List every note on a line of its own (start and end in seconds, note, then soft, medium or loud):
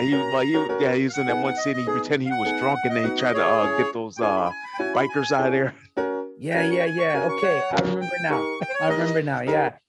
0.00 0.67 A#5 loud
0.12 0.27 C#4 medium
0.12 0.28 F#4 medium
0.12 0.28 A#4 medium
0.54 0.60 C#4 medium
0.54 0.60 F#4 medium
0.54 0.60 A#4 medium
0.69 0.90 C#4 medium
0.69 0.90 F#4 medium
0.69 0.90 A#4 loud
1.09 1.12 F5 medium
1.14 1.42 F#5 medium
1.28 1.49 B3 medium
1.28 1.49 D#4 medium
1.28 1.49 G#4 medium
1.44 1.58 F#5 medium
1.58 1.71 D#5 medium
1.73 1.87 D#5 medium
1.87 2.07 B3 medium
1.87 2.07 D#4 medium
1.87 2.01 G#4 medium
1.87 2.08 G#4 medium
2.26 2.28 F5 medium
2.30 2.73 F#5 loud
2.45 2.66 B3 medium
2.45 2.66 D#4 medium
2.45 2.66 G#4 medium
2.74 2.89 F#5 medium
2.89 3.04 D#5 medium
3.04 3.25 B3 medium
3.04 3.25 D#4 medium
3.04 3.25 F#4 medium
3.04 3.18 F#5 medium
3.19 3.33 D#5 medium
3.34 3.88 G#4 medium
3.34 3.91 C#5 loud
3.63 3.83 C#4 medium
3.63 3.84 E4 medium
3.63 3.84 G#4 medium
4.17 4.19 G5 medium
4.22 4.42 C#4 medium
4.22 4.42 E4 medium
4.22 4.42 G#4 medium
4.22 4.36 G#5 medium
4.36 4.50 B5 medium
4.46 4.48 G5 medium
4.50 4.65 G#5 medium
4.64 4.79 B5 medium
4.74 4.77 G5 medium
4.78 5.00 C#4 medium
4.78 5.00 E4 medium
4.78 5.00 F#4 medium
4.78 4.93 G#5 loud
4.94 5.08 B5 medium
5.09 5.38 G#5 medium
5.38 5.59 C#4 medium
5.38 5.59 E4 medium
5.38 5.59 G#4 medium
5.97 6.17 C#4 loud
5.97 6.18 F#4 medium
5.97 6.18 A#4 loud
6.51 6.75 C#4 medium
6.51 6.76 F#4 medium
6.51 6.53 G5 medium
6.55 6.76 A#4 medium
6.55 6.70 G#5 loud
6.70 6.85 C#6 medium
6.80 6.83 G5 medium
6.85 6.99 G#5 medium
6.99 7.13 C#6 medium
7.09 7.11 G5 medium
7.13 7.34 C#4 medium
7.13 7.35 F#4 medium
7.13 7.35 A#4 medium
7.13 7.28 G#5 loud
7.29 7.43 C#6 medium
7.42 7.70 C#5 medium
7.42 7.71 F#5 loud
7.72 7.93 C#4 medium
7.72 7.93 F#4 medium
7.72 7.93 A#4 medium
8.01 8.30 G5 loud
8.29 8.51 D#4 medium
8.29 8.51 G4 medium
8.29 8.51 A#4 medium
8.29 8.59 C#6 medium
8.61 8.75 G5 medium
8.69 8.72 C5 medium
8.74 8.89 C#5 loud
8.89 9.09 D#4 medium
8.89 9.09 G4 medium
8.89 9.10 A#4 medium
8.89 9.03 D#5 loud
8.99 9.02 D5 medium
9.04 9.18 D#5 medium
9.47 9.68 D#4 medium
9.47 9.68 G4 medium
9.47 9.68 A#4 loud